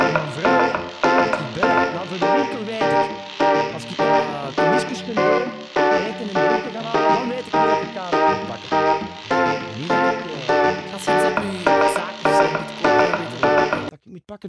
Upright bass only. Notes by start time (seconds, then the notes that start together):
0.01 A2
0.16 A2
0.45 A2
0.74 F2
1.19 A2
1.34 A2
1.63 A2
1.93 G2
2.37 A#2
2.52 A#2
2.81 A#2
3.10 G2
3.54 A#2
3.69 A#2
3.99 A#2
4.28 D2
4.73 F#2
4.87 F#2
5.17 F#2
5.47 D2
5.91 F#2
6.06 F#2
6.35 F#2
6.65 D#2
7.09 G2
7.24 G2
7.53 G2
7.83 D#2
8.27 G2
8.42 G2
8.72 G2
9.01 F2
9.46 A2
9.60 A2
9.90 A2
10.19 D2
10.64 F#2
10.78 F#2
11.08 F#2
11.37 G2
11.96 D2
12.25 D2
12.55 D2
13.14 A1
13.43 A1
13.73 G1